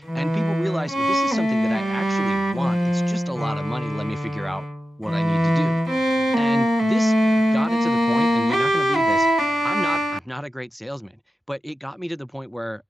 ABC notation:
X:1
M:3/4
L:1/8
Q:1/4=71
K:Dm
V:1 name="Cello"
E,2 ^C A, G,2 | F,2 D,3 z | E,2 C B, A,2 | B,2 G E D2 |]